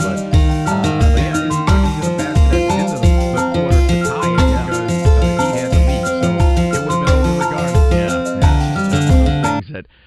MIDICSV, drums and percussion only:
0, 0, Header, 1, 2, 480
1, 0, Start_track
1, 0, Tempo, 674157
1, 236, Time_signature, 4, 2, 24, 8
1, 6832, End_track
2, 0, Start_track
2, 0, Title_t, "Drums"
2, 3, Note_on_c, 9, 82, 76
2, 74, Note_off_c, 9, 82, 0
2, 120, Note_on_c, 9, 82, 58
2, 191, Note_off_c, 9, 82, 0
2, 234, Note_on_c, 9, 36, 95
2, 234, Note_on_c, 9, 82, 49
2, 238, Note_on_c, 9, 46, 72
2, 305, Note_off_c, 9, 82, 0
2, 306, Note_off_c, 9, 36, 0
2, 309, Note_off_c, 9, 46, 0
2, 362, Note_on_c, 9, 46, 47
2, 433, Note_off_c, 9, 46, 0
2, 479, Note_on_c, 9, 77, 66
2, 480, Note_on_c, 9, 82, 83
2, 551, Note_off_c, 9, 77, 0
2, 551, Note_off_c, 9, 82, 0
2, 600, Note_on_c, 9, 82, 48
2, 671, Note_off_c, 9, 82, 0
2, 715, Note_on_c, 9, 36, 94
2, 719, Note_on_c, 9, 82, 48
2, 721, Note_on_c, 9, 46, 64
2, 787, Note_off_c, 9, 36, 0
2, 791, Note_off_c, 9, 82, 0
2, 792, Note_off_c, 9, 46, 0
2, 837, Note_on_c, 9, 46, 49
2, 909, Note_off_c, 9, 46, 0
2, 959, Note_on_c, 9, 82, 88
2, 1030, Note_off_c, 9, 82, 0
2, 1080, Note_on_c, 9, 82, 58
2, 1152, Note_off_c, 9, 82, 0
2, 1192, Note_on_c, 9, 37, 71
2, 1192, Note_on_c, 9, 46, 66
2, 1193, Note_on_c, 9, 77, 79
2, 1194, Note_on_c, 9, 82, 45
2, 1197, Note_on_c, 9, 36, 105
2, 1263, Note_off_c, 9, 37, 0
2, 1263, Note_off_c, 9, 46, 0
2, 1265, Note_off_c, 9, 77, 0
2, 1265, Note_off_c, 9, 82, 0
2, 1268, Note_off_c, 9, 36, 0
2, 1319, Note_on_c, 9, 46, 52
2, 1390, Note_off_c, 9, 46, 0
2, 1446, Note_on_c, 9, 82, 83
2, 1517, Note_off_c, 9, 82, 0
2, 1558, Note_on_c, 9, 82, 60
2, 1562, Note_on_c, 9, 46, 42
2, 1629, Note_off_c, 9, 82, 0
2, 1633, Note_off_c, 9, 46, 0
2, 1675, Note_on_c, 9, 46, 73
2, 1678, Note_on_c, 9, 36, 94
2, 1678, Note_on_c, 9, 82, 51
2, 1746, Note_off_c, 9, 46, 0
2, 1749, Note_off_c, 9, 36, 0
2, 1749, Note_off_c, 9, 82, 0
2, 1797, Note_on_c, 9, 46, 49
2, 1869, Note_off_c, 9, 46, 0
2, 1921, Note_on_c, 9, 77, 66
2, 1923, Note_on_c, 9, 82, 70
2, 1985, Note_off_c, 9, 82, 0
2, 1985, Note_on_c, 9, 82, 56
2, 1993, Note_off_c, 9, 77, 0
2, 2046, Note_off_c, 9, 82, 0
2, 2046, Note_on_c, 9, 82, 49
2, 2104, Note_off_c, 9, 82, 0
2, 2104, Note_on_c, 9, 82, 37
2, 2158, Note_on_c, 9, 36, 94
2, 2163, Note_on_c, 9, 46, 73
2, 2171, Note_off_c, 9, 82, 0
2, 2171, Note_on_c, 9, 82, 65
2, 2229, Note_off_c, 9, 36, 0
2, 2234, Note_off_c, 9, 46, 0
2, 2242, Note_off_c, 9, 82, 0
2, 2281, Note_on_c, 9, 46, 53
2, 2353, Note_off_c, 9, 46, 0
2, 2404, Note_on_c, 9, 77, 63
2, 2404, Note_on_c, 9, 82, 82
2, 2475, Note_off_c, 9, 77, 0
2, 2475, Note_off_c, 9, 82, 0
2, 2637, Note_on_c, 9, 36, 90
2, 2646, Note_on_c, 9, 82, 42
2, 2647, Note_on_c, 9, 46, 68
2, 2709, Note_off_c, 9, 36, 0
2, 2717, Note_off_c, 9, 82, 0
2, 2718, Note_off_c, 9, 46, 0
2, 2764, Note_on_c, 9, 46, 56
2, 2835, Note_off_c, 9, 46, 0
2, 2881, Note_on_c, 9, 82, 85
2, 2952, Note_off_c, 9, 82, 0
2, 3005, Note_on_c, 9, 82, 54
2, 3076, Note_off_c, 9, 82, 0
2, 3117, Note_on_c, 9, 36, 96
2, 3117, Note_on_c, 9, 77, 75
2, 3118, Note_on_c, 9, 46, 74
2, 3122, Note_on_c, 9, 37, 70
2, 3122, Note_on_c, 9, 82, 45
2, 3184, Note_off_c, 9, 46, 0
2, 3184, Note_on_c, 9, 46, 54
2, 3189, Note_off_c, 9, 36, 0
2, 3189, Note_off_c, 9, 77, 0
2, 3193, Note_off_c, 9, 37, 0
2, 3193, Note_off_c, 9, 82, 0
2, 3255, Note_off_c, 9, 46, 0
2, 3372, Note_on_c, 9, 82, 80
2, 3443, Note_off_c, 9, 82, 0
2, 3484, Note_on_c, 9, 82, 53
2, 3489, Note_on_c, 9, 46, 43
2, 3514, Note_off_c, 9, 82, 0
2, 3514, Note_on_c, 9, 82, 42
2, 3547, Note_off_c, 9, 82, 0
2, 3547, Note_on_c, 9, 82, 33
2, 3561, Note_off_c, 9, 46, 0
2, 3577, Note_off_c, 9, 82, 0
2, 3577, Note_on_c, 9, 82, 30
2, 3596, Note_on_c, 9, 36, 101
2, 3600, Note_off_c, 9, 82, 0
2, 3600, Note_on_c, 9, 82, 50
2, 3605, Note_on_c, 9, 46, 61
2, 3667, Note_off_c, 9, 36, 0
2, 3671, Note_off_c, 9, 82, 0
2, 3676, Note_off_c, 9, 46, 0
2, 3730, Note_on_c, 9, 46, 54
2, 3801, Note_off_c, 9, 46, 0
2, 3836, Note_on_c, 9, 77, 75
2, 3842, Note_on_c, 9, 82, 75
2, 3872, Note_off_c, 9, 82, 0
2, 3872, Note_on_c, 9, 82, 61
2, 3902, Note_off_c, 9, 82, 0
2, 3902, Note_on_c, 9, 82, 54
2, 3907, Note_off_c, 9, 77, 0
2, 3933, Note_off_c, 9, 82, 0
2, 3933, Note_on_c, 9, 82, 43
2, 3962, Note_off_c, 9, 82, 0
2, 3962, Note_on_c, 9, 82, 36
2, 3967, Note_off_c, 9, 82, 0
2, 3967, Note_on_c, 9, 82, 57
2, 3989, Note_off_c, 9, 82, 0
2, 3989, Note_on_c, 9, 82, 30
2, 4020, Note_off_c, 9, 82, 0
2, 4020, Note_on_c, 9, 82, 24
2, 4055, Note_off_c, 9, 82, 0
2, 4055, Note_on_c, 9, 82, 22
2, 4075, Note_on_c, 9, 36, 91
2, 4078, Note_off_c, 9, 82, 0
2, 4078, Note_on_c, 9, 82, 47
2, 4079, Note_on_c, 9, 46, 73
2, 4147, Note_off_c, 9, 36, 0
2, 4149, Note_off_c, 9, 82, 0
2, 4150, Note_off_c, 9, 46, 0
2, 4191, Note_on_c, 9, 46, 54
2, 4262, Note_off_c, 9, 46, 0
2, 4310, Note_on_c, 9, 82, 69
2, 4381, Note_off_c, 9, 82, 0
2, 4437, Note_on_c, 9, 82, 51
2, 4508, Note_off_c, 9, 82, 0
2, 4554, Note_on_c, 9, 77, 65
2, 4555, Note_on_c, 9, 36, 86
2, 4555, Note_on_c, 9, 82, 42
2, 4556, Note_on_c, 9, 46, 66
2, 4626, Note_off_c, 9, 77, 0
2, 4626, Note_off_c, 9, 82, 0
2, 4627, Note_off_c, 9, 36, 0
2, 4627, Note_off_c, 9, 46, 0
2, 4672, Note_on_c, 9, 46, 50
2, 4743, Note_off_c, 9, 46, 0
2, 4795, Note_on_c, 9, 82, 81
2, 4866, Note_off_c, 9, 82, 0
2, 4919, Note_on_c, 9, 82, 52
2, 4990, Note_off_c, 9, 82, 0
2, 5033, Note_on_c, 9, 37, 69
2, 5035, Note_on_c, 9, 46, 82
2, 5036, Note_on_c, 9, 36, 88
2, 5041, Note_on_c, 9, 82, 50
2, 5104, Note_off_c, 9, 37, 0
2, 5107, Note_off_c, 9, 36, 0
2, 5107, Note_off_c, 9, 46, 0
2, 5112, Note_off_c, 9, 82, 0
2, 5154, Note_on_c, 9, 46, 61
2, 5225, Note_off_c, 9, 46, 0
2, 5275, Note_on_c, 9, 77, 75
2, 5279, Note_on_c, 9, 82, 81
2, 5346, Note_off_c, 9, 77, 0
2, 5351, Note_off_c, 9, 82, 0
2, 5402, Note_on_c, 9, 46, 45
2, 5464, Note_on_c, 9, 82, 53
2, 5473, Note_off_c, 9, 46, 0
2, 5515, Note_on_c, 9, 36, 87
2, 5517, Note_off_c, 9, 82, 0
2, 5517, Note_on_c, 9, 46, 73
2, 5517, Note_on_c, 9, 82, 44
2, 5586, Note_off_c, 9, 36, 0
2, 5588, Note_off_c, 9, 46, 0
2, 5588, Note_off_c, 9, 82, 0
2, 5637, Note_on_c, 9, 46, 49
2, 5708, Note_off_c, 9, 46, 0
2, 5762, Note_on_c, 9, 82, 77
2, 5833, Note_off_c, 9, 82, 0
2, 5878, Note_on_c, 9, 82, 56
2, 5949, Note_off_c, 9, 82, 0
2, 5995, Note_on_c, 9, 36, 97
2, 5997, Note_on_c, 9, 46, 72
2, 6003, Note_on_c, 9, 82, 44
2, 6005, Note_on_c, 9, 77, 86
2, 6066, Note_off_c, 9, 36, 0
2, 6068, Note_off_c, 9, 46, 0
2, 6074, Note_off_c, 9, 82, 0
2, 6076, Note_off_c, 9, 77, 0
2, 6124, Note_on_c, 9, 46, 56
2, 6196, Note_off_c, 9, 46, 0
2, 6255, Note_on_c, 9, 82, 34
2, 6292, Note_off_c, 9, 82, 0
2, 6292, Note_on_c, 9, 82, 41
2, 6332, Note_off_c, 9, 82, 0
2, 6332, Note_on_c, 9, 82, 44
2, 6369, Note_off_c, 9, 82, 0
2, 6369, Note_on_c, 9, 82, 45
2, 6372, Note_off_c, 9, 82, 0
2, 6372, Note_on_c, 9, 82, 51
2, 6414, Note_off_c, 9, 82, 0
2, 6414, Note_on_c, 9, 82, 60
2, 6452, Note_off_c, 9, 82, 0
2, 6452, Note_on_c, 9, 82, 64
2, 6475, Note_on_c, 9, 36, 89
2, 6481, Note_on_c, 9, 46, 74
2, 6482, Note_off_c, 9, 82, 0
2, 6482, Note_on_c, 9, 82, 40
2, 6546, Note_off_c, 9, 36, 0
2, 6552, Note_off_c, 9, 46, 0
2, 6553, Note_off_c, 9, 82, 0
2, 6724, Note_on_c, 9, 77, 86
2, 6725, Note_on_c, 9, 82, 85
2, 6795, Note_off_c, 9, 77, 0
2, 6796, Note_off_c, 9, 82, 0
2, 6832, End_track
0, 0, End_of_file